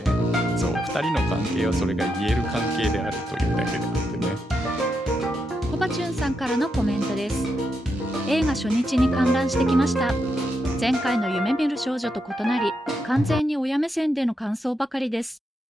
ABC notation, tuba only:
X:1
M:4/4
L:1/8
Q:1/4=108
K:Eb
V:1 name="Tuba" clef=bass
B,,,3 z B,,, F,,3 | E,,4 B,,, B,,,3 | E,,2 E,,2 B,,,3 z | C,,2 C,,2 G,,4 |
F,,2 F,,2 C,,4 | z8 |]